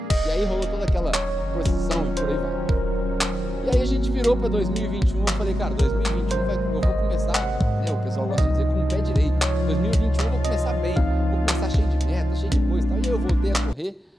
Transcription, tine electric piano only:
0.10 D#5
1.13 C#5
1.66 F#3 C#4 F4
2.17 C5
2.69 A#4
3.73 A#3 C4 F#4
5.80 A#4
6.31 C5
6.83 D#5
7.34 F#5
8.31 D5
8.38 C3 F3 D#4 D#5
9.41 C#5
10.45 D#5
10.96 F3 C4 D#4 F5
12.52 G#3 C4 D4

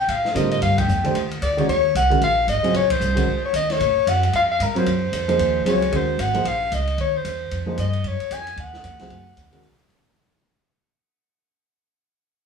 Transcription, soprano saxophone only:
Already playing: G5
0.09 F5
0.35 D#5
0.52 D#5
0.62 F5
0.78 G5
1.42 D5
1.69 C#5
1.97 F#5
2.24 F5
2.49 D#5
2.76 C#5
2.91 C5
3.46 C#5
3.56 D#5
3.72 C#5
4.09 F#5
4.25 F#5
4.35 F5
4.51 F5
4.63 A#4
4.78 C5
5.69 C#5
5.96 C5
6.21 F#5
6.47 F5
6.74 D#5
7.01 C#5
7.17 C5
7.80 D#5
8.07 C#5
8.33 G#5
8.60 F#5

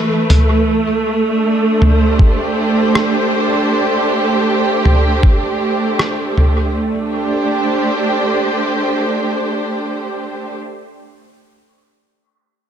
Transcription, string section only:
Already playing: E3 A3 B4
1.30 D4
1.76 C5
2.06 G4
6.75 A3
6.88 D4
7.01 G4
7.10 C5

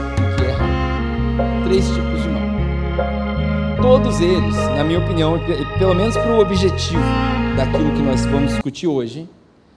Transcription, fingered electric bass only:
Already playing: C2
0.58 C#2
1.18 C2
1.78 C#2
2.58 C#2
3.36 D#2
3.77 G#1
4.37 F#1
4.96 G#1
5.76 G#1
6.55 F1
6.94 A#1
7.53 G#1
8.13 A#1

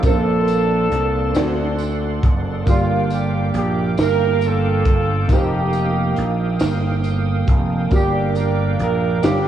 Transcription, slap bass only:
0.03 A#1
0.91 C2
1.36 D2
2.23 F#1
2.67 G1
3.54 A#1
3.98 G1
4.85 G1
5.29 F1
6.18 A#1
6.61 G1
7.48 F1
7.91 G1
8.80 A#1
9.24 G1

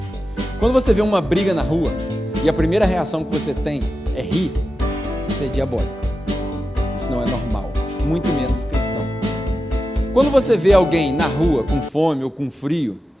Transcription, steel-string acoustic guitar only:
Already playing: G3 D4 G4 B4
0.36 G3 D4 G4 B4
0.61 D4 G4 B4
0.85 A2 E3 A3 C4 E4 A4
1.10 A3 C4 E4 A4
1.35 A2 E3 A3 C4 E4 A4
1.59 A3 C4 E4 A4
1.83 A3 C4 E4 A4
2.33 A2 E3 A3 C4 E4 A4
2.57 A3 C4 E4 A4
2.82 D3 A3 D4 F#4 A4
3.06 D4 F#4 A4
3.31 D3 A3 D4 F#4 A4
3.56 D4 F#4 A4
3.80 A3 D4 F#4 A4
4.29 D3 A3 D4 F#4 A4
4.53 D4 F#4 A4
4.79 G3 D4 G4 B4
5.03 G4 B4
5.28 G3 D4 G4 B4
5.53 D4 G4 B4
5.77 G3 D4 G4 B4
6.27 G3 D4 G4 B4
6.51 D4 G4 B4
6.76 G3 D4 G4 B4
7.00 D4 G4 B4
7.25 G3 D4 G4 B4
7.50 D4 G4 B4
7.74 G3 D4 G4 B4
8.24 G3 D4 G4 B4
8.48 D4 G4 B4
8.73 A2 E3 A3 C4 E4 A4
8.98 A3 C4 E4 A4
9.22 A2 E3 A3 C4 E4 A4
9.46 A3 C4 E4 A4
9.71 A3 C4 E4 A4
10.20 A2 E3 A3 C4 E4 A4
10.44 A3 C4 E4 A4
10.69 D3 A3 D4 F#4 A4
10.94 D4 F#4 A4
11.18 D3 A3 D4 F#4 A4
11.43 D4 F#4 A4
11.67 A3 D4 F#4 A4

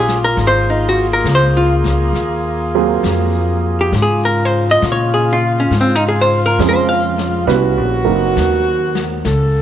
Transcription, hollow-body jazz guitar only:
0.00 G#4
0.24 A#4
0.47 C5
0.70 D#4
0.89 F#4
1.13 A#4
1.35 C5
1.57 F4
3.81 G4
4.02 G#4
4.25 A#4
4.45 C5
4.71 D#5
4.92 C#5
5.14 G#4
5.33 F4
5.60 C#4
5.81 C4
5.95 D#4
6.09 G#4
6.21 C5
6.46 A#4
6.69 C5
6.89 F5

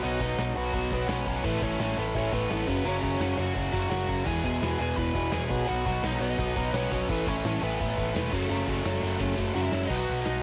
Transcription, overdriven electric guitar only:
0.03 B2 F#3 B3
0.21 B2 F#3 B3
0.38 B2 F#3 B3
0.56 B2 F#3 B3
0.74 B2 F#3 B3
0.93 B2 F#3 B3
1.09 B2 F#3 B3
1.28 B2 F#3 B3
1.44 A2 E3 A3
1.62 A2 E3 A3
1.80 A2 E3 A3
1.98 A2 E3 A3
2.15 A2 E3 A3
2.32 A2 E3 A3
2.50 A2 E3 A3
2.67 F#2 C#3 F#3
2.85 F#2 C#3 F#3
3.02 F#2 C#3 F#3
3.20 F#2 C#3 F#3
3.37 F#2 C#3 F#3
3.54 F#2 C#3 F#3
3.72 F#2 C#3 F#3
3.90 F#2 C#3 F#3
4.08 F#2 C#3 F#3
4.25 E2 B2 E3
4.44 E2 B2 E3
4.62 E2 B2 E3
4.79 E2 B2 E3
4.97 E2 B2 E3
5.15 E2 B2 E3
5.32 E2 B2 E3
5.50 B2 F#3 B3
5.68 B2 F#3 B3
5.86 B2 F#3 B3
6.03 B2 F#3 B3
6.21 B2 F#3 B3
6.39 B2 F#3 B3
6.56 B2 F#3 B3
6.74 B2 F#3 B3
6.92 B2 F#3 B3
7.10 A2 E3 A3
7.28 A2 E3 A3
7.46 A2 E3 A3
7.63 A2 E3 A3
7.80 A2 E3 A3
7.98 A2 E3 A3
8.14 A2 E3 A3
8.32 F#2 C#3 F#3
8.49 F#2 C#3 F#3
8.68 F#2 C#3 F#3
8.84 F#2 C#3 F#3
9.02 F#2 C#3 F#3
9.20 F#2 C#3 F#3
9.36 F#2 C#3 F#3
9.55 F#2 C#3 F#3
9.72 F#2 C#3 F#3
9.88 B2 F#3 B3

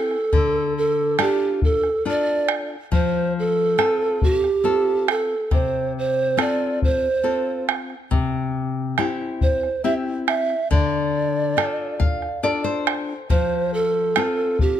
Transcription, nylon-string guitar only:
Already playing: C4 E4 G4
0.33 D3
1.19 D4 F4 A4
2.05 D4 F4 A4
2.92 F3
3.78 C4 F4 A4
4.64 C4 F4 A4
5.51 C3
6.37 C4 F4 A4
7.23 C4 F4 A4
8.11 C3
8.98 C4 E4 G4
9.84 C4 E4 G4
10.71 D3
11.57 D4 F4 A4
12.00 F5
12.43 D4 F4 A4 D5
12.64 C5
13.30 F3
14.16 C4 F4 A4

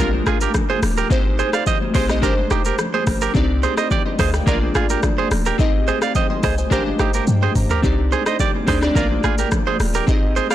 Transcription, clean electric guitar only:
0.27 F4 G#4
0.42 G4 A#4
0.70 G#4 C5
0.98 G4 A#4
1.39 G#4 C5
1.54 D5 F5
1.67 C5 D#5
1.95 G#4 C5
2.23 G4 A#4
2.51 D#4 G4
2.66 G4 A#4
2.94 G#4 C5
3.22 G4 A#4
3.63 G#4 C5
3.78 C5 D#5
3.91 G4 D5
4.20 G#4 C5
4.48 F4 A#4
4.76 F4 G#4
4.90 G4 A#4
5.18 G#4 C5
5.46 G4 A#4
5.88 G#4 C5
6.02 D5 F5
6.16 C5 D#5
6.44 G#4 C5
6.72 G4 A#4
7.00 D#4 G4
7.15 G4 A#4
7.43 G#4 C5
7.71 G4 A#4
8.12 G#4 C5
8.27 C5 D#5
8.40 G4 D5
8.68 G#4 C5
8.96 F4 A#4
9.24 F4 G#4
9.39 G4 A#4
9.67 G#4 C5
9.95 G4 A#4
10.36 G#4 C5
10.51 D5 F5

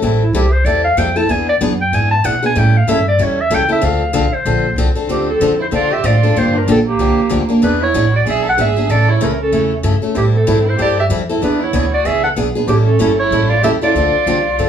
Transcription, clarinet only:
0.22 E4
0.35 G4
0.53 C5
0.65 D5
0.85 F5
0.98 G5
1.17 A5
1.31 G#5
1.49 D5
1.81 G5
1.95 G#5
2.11 A5
2.25 F#5
2.46 G#5
2.59 G5
2.78 F5
2.89 E5
3.08 D5
3.23 C#5
3.41 E5
3.55 G5
3.72 E5
3.85 F5
4.34 C5
5.10 G4
5.30 A4
5.62 C5
5.75 D5
5.94 E5
6.06 D5
6.39 C5
6.58 A#4
6.71 A4
6.89 G4
7.63 B4
7.83 C#5
8.16 D5
8.30 E5
8.49 F#5
8.61 E5
8.91 D5
9.11 C#5
9.24 A#4
9.43 A4
10.18 G4
10.36 A4
10.70 C5
10.82 D5
11.00 E5
11.44 B4
11.64 C#5
11.94 D5
12.07 E5
12.24 F#5
12.69 G4
12.86 A4
13.20 C#5
13.50 D5
13.64 E5
13.84 D5

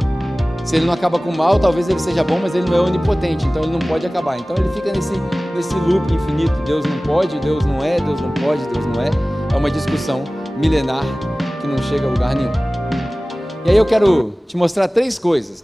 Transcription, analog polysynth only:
Already playing: D#3 A#3 C4 G4 D5
1.51 F3 A#3 C4 D#4 G4
2.65 F3 A#3 C4 D#4 G4
4.55 F3 C4 D4 C5
5.68 F3 A3 C4 D4 A4
7.59 G3 A#3 D4 F4 G4
8.73 G3 A#3 D4 F4 A#4
10.62 D#3 A#3 C4 G4 D5
11.77 D#3 A#3 C4 G4 C5
13.66 F3 A#3 C4 D#4 G4

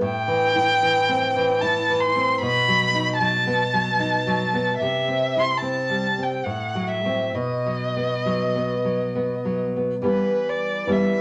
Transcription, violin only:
0.04 G5
1.61 A5
2.00 C6
2.41 B5
3.20 A5
4.78 E5
5.40 C6
5.58 A5
6.23 G5
6.44 F#5
6.88 E5
7.35 D#5
10.07 B4
10.50 D5
10.92 E5

